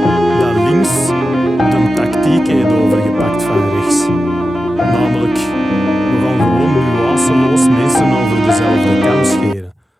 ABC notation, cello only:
X:1
M:3/4
L:1/8
Q:1/4=113
K:Cm
V:1 name="Cello"
A2 F E D C | E2 F E3 | D4- D z | F E D4 |
C E D2 C D | E2 F E G E |]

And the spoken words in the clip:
dat links de tactiek heeft overgepakt van rechts. Namelijk, we gaan gewoon nuanceloos mensen over dezelfde kam scheren.